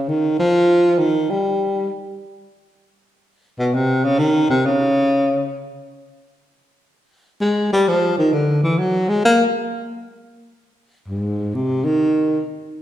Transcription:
0.08 0.38 D#3 medium
0.39 1.00 F3 loud
0.98 1.32 D#3 medium
1.30 1.89 G3 medium
3.59 3.76 B2 medium
3.74 4.06 C3 medium
4.05 4.20 C#3 medium
4.19 4.49 D#3 loud
4.50 4.67 C3 medium
4.66 5.56 C#3 medium
7.41 7.68 G#3 medium
7.73 7.90 G3 medium
7.88 8.17 F3 medium
8.18 8.35 D#3 medium
8.33 8.62 D3 medium
8.63 8.80 E3 medium
8.78 9.10 F#3 medium
9.09 9.22 G#3 medium
9.25 9.42 A#3 medium
11.08 11.56 G#2 medium
11.54 11.86 C3 medium
11.84 12.43 D#3 loud

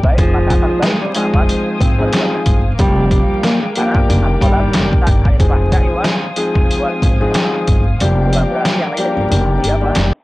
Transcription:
0.00 0.12 G1 medium
0.00 0.15 A#4 medium
0.00 0.16 D5 medium
0.00 0.16 G5 medium
0.00 0.15 D6 medium
0.00 kick loud
0.17 0.59 F1 loud
0.17 0.94 F3 medium
0.17 0.80 F3 loud
0.17 0.94 G#3 medium
0.17 0.94 C4 medium
0.17 0.94 D#4 medium
0.17 0.94 G#4 loud
0.17 2.76 C5 medium
0.17 4.05 F5 medium
0.17 2.76 G#5 medium
0.17 2.76 D#6 medium
0.17 kick loud
0.17 closed hi-hat medium
0.50 kick loud
0.50 closed hi-hat medium
0.83 0.99 G#3 medium
0.83 snare loud
0.83 snare medium
0.83 closed hi-hat medium
1.01 1.14 G3 medium
1.15 1.91 F3 loud
1.15 1.91 G#3 medium
1.15 1.77 G#3 medium
1.15 1.92 C4 medium
1.15 1.92 D#4 medium
1.15 1.92 G#4 loud
1.15 closed hi-hat medium
1.34 1.46 F1 medium
1.34 kick medium
1.49 closed hi-hat medium
1.80 2.07 G#1 medium
1.80 2.75 C4 medium
1.80 kick loud
1.80 closed hi-hat medium
1.98 2.58 F3 medium
1.98 2.58 G#3 medium
1.98 2.58 C4 medium
1.98 2.58 D#4 medium
1.98 2.59 G#4 loud
2.13 snare loud
2.13 snare medium
2.13 closed hi-hat loud
2.46 2.72 G1 medium
2.46 kick loud
2.46 closed hi-hat medium
2.79 3.19 F1 loud
2.79 3.55 F3 loud
2.79 3.55 G3 medium
2.79 3.41 G3 loud
2.79 3.55 A#3 medium
2.79 3.55 D4 medium
2.79 3.55 G4 loud
2.79 5.38 A#4 medium
2.79 5.38 G5 medium
2.79 5.38 D6 medium
2.79 kick loud
2.79 closed hi-hat medium
3.11 kick loud
3.11 closed hi-hat medium
3.43 3.61 A#3 medium
3.43 snare loud
3.43 snare medium
3.43 closed hi-hat medium
3.63 3.75 G#3 medium
3.75 4.09 F3 medium
3.75 4.07 G3 medium
3.75 4.07 A#3 medium
3.75 4.38 A#3 medium
3.75 4.07 D4 medium
3.75 4.08 G4 loud
3.75 closed hi-hat medium
3.95 4.06 G1 medium
3.95 kick medium
4.08 4.36 F1 loud
4.08 4.55 D#3 loud
4.08 4.55 G3 medium
4.08 4.55 A#3 medium
4.08 4.55 D4 medium
4.08 4.56 G4 loud
4.08 5.39 D5 medium
4.08 closed hi-hat medium
4.41 4.68 G1 loud
4.41 4.89 G3 medium
4.41 kick loud
4.41 closed hi-hat medium
4.59 5.19 D#3 medium
4.59 5.19 G3 medium
4.59 5.19 A#3 medium
4.59 5.19 D4 medium
4.59 5.19 G4 loud
4.73 5.01 F1 loud
4.73 snare loud
4.73 snare medium
4.73 closed hi-hat loud
4.93 kick loud
5.07 5.33 G1 medium
5.07 kick medium
5.07 closed hi-hat medium
5.25 kick loud
5.39 5.80 F1 loud
5.39 6.15 F3 medium
5.39 6.15 G#3 medium
5.39 6.16 C4 medium
5.39 6.16 D#4 medium
5.39 6.16 G#4 loud
5.39 7.98 C5 medium
5.39 9.27 F5 medium
5.39 7.98 G#5 medium
5.39 7.98 D#6 medium
5.39 kick loud
5.39 closed hi-hat medium
5.72 kick loud
5.72 closed hi-hat medium
6.04 snare loud
6.04 snare medium
6.04 closed hi-hat medium
6.36 7.13 F3 medium
6.36 7.13 G#3 medium
6.36 7.13 C4 medium
6.36 7.13 D#4 medium
6.36 7.13 G#4 loud
6.36 closed hi-hat medium
6.55 6.67 F1 medium
6.55 kick medium
6.71 closed hi-hat medium
7.02 7.29 G#1 medium
7.02 kick medium
7.02 closed hi-hat medium
7.20 7.80 F3 loud
7.20 7.80 G#3 medium
7.20 7.80 C4 medium
7.20 7.80 D#4 medium
7.20 7.80 G#4 loud
7.34 snare loud
7.34 snare medium
7.34 closed hi-hat loud
7.67 7.94 G1 loud
7.67 kick medium
7.67 closed hi-hat medium
8.00 8.41 F1 loud
8.00 8.77 F3 loud
8.00 8.77 G3 medium
8.00 8.77 A#3 medium
8.00 8.77 D4 medium
8.00 8.77 G4 loud
8.00 10.13 A#4 medium
8.00 9.29 G5 medium
8.00 10.13 D6 medium
8.00 closed hi-hat medium
8.33 closed hi-hat medium
8.65 snare loud
8.65 snare medium
8.65 closed hi-hat medium
8.97 9.31 F3 medium
8.97 9.29 G3 medium
8.97 9.29 A#3 medium
8.97 9.29 D4 medium
8.97 9.29 G4 loud
8.97 closed hi-hat medium
9.17 9.28 G1 medium
9.30 9.57 F1 loud
9.30 9.77 D#3 medium
9.30 9.77 G3 medium
9.30 9.77 A#3 medium
9.30 9.77 D4 medium
9.30 9.77 G4 loud
9.30 10.13 D5 medium
9.30 10.13 G5 medium
9.30 closed hi-hat medium
9.64 9.90 G1 loud
9.64 closed hi-hat medium
9.81 10.13 D#3 medium
9.81 10.13 G3 medium
9.81 10.13 A#3 medium
9.81 10.13 D4 medium
9.81 10.13 G4 loud
9.95 10.13 F1 loud
9.95 snare loud
9.95 snare medium
9.95 closed hi-hat loud

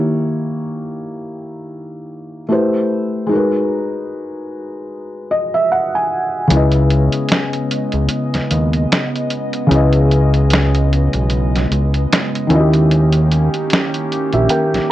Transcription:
0.00 2.44 D#3 medium
0.00 2.45 A#3 medium
0.00 2.46 E4 medium
0.00 2.47 G4 medium
0.00 2.48 C#5 medium
2.49 3.29 A3 medium
2.49 3.30 E4 medium
2.49 3.30 G4 soft
2.49 3.31 B4 medium
2.49 3.31 C5 medium
3.27 6.44 G#3 medium
3.27 6.46 D#4 medium
3.31 6.47 F#4 medium
3.31 6.48 A#4 medium
3.36 6.49 B4 medium
5.31 5.52 D#5 medium
5.54 5.70 E5 medium
5.72 5.92 F#5 medium
5.95 6.47 G#5 medium
6.48 7.10 C#2 loud
6.48 9.65 C#3 medium
6.48 12.46 C#3 medium
6.48 12.46 G#3 medium
6.48 12.46 B3 medium
6.48 9.66 C#4 medium
6.48 12.46 D#5 medium
6.48 closed hi-hat medium
6.52 9.67 E4 medium
6.52 9.68 B4 medium
6.56 9.69 D#5 medium
6.72 closed hi-hat soft
6.90 closed hi-hat medium
7.12 closed hi-hat soft
7.29 finger snap medium
7.29 snare loud
7.29 closed hi-hat medium
7.53 closed hi-hat soft
7.71 closed hi-hat medium
7.92 8.09 C#2 medium
7.92 closed hi-hat soft
8.09 closed hi-hat medium
8.34 8.41 D#2 soft
8.34 snare soft
8.34 closed hi-hat soft
8.51 8.87 D#2 medium
8.51 closed hi-hat medium
8.73 closed hi-hat soft
8.92 finger snap medium
8.92 snare loud
8.92 closed hi-hat medium
9.16 closed hi-hat soft
9.30 closed hi-hat medium
9.53 closed hi-hat soft
9.67 11.09 C#2 loud
9.67 12.44 C#3 medium
9.67 12.45 C#4 medium
9.71 12.47 E4 medium
9.71 12.48 B4 medium
9.71 closed hi-hat medium
9.76 12.49 D#5 medium
9.93 closed hi-hat soft
10.11 closed hi-hat medium
10.34 closed hi-hat soft
10.50 finger snap medium
10.50 snare loud
10.50 closed hi-hat medium
10.75 closed hi-hat soft
10.93 closed hi-hat medium
11.13 11.67 B1 medium
11.13 closed hi-hat soft
11.30 closed hi-hat medium
11.56 snare soft
11.56 closed hi-hat soft
11.71 12.07 C#2 medium
11.71 closed hi-hat medium
11.94 closed hi-hat soft
12.13 finger snap medium
12.13 snare loud
12.13 closed hi-hat loud
12.35 closed hi-hat soft
12.47 13.49 D#2 loud
12.47 14.92 D#3 medium
12.47 14.92 A#3 medium
12.47 14.92 C#4 medium
12.47 14.92 E4 medium
12.47 14.92 G4 medium
12.47 closed hi-hat medium
12.51 14.92 C#4 medium
12.51 12.59 F#4 soft
12.55 14.10 D#5 medium
12.60 14.12 G4 medium
12.74 closed hi-hat soft
12.91 closed hi-hat medium
13.12 closed hi-hat medium
13.32 closed hi-hat medium
13.54 closed hi-hat medium
13.70 finger snap loud
13.70 snare loud
13.70 closed hi-hat medium
13.94 closed hi-hat soft
14.12 closed hi-hat medium
14.33 14.49 A#1 medium
14.33 14.50 G4 medium
14.33 14.50 E5 medium
14.33 closed hi-hat soft
14.49 14.89 A#4 medium
14.49 14.88 G5 medium
14.49 closed hi-hat medium
14.74 14.80 A#1 soft
14.74 snare soft
14.74 closed hi-hat soft

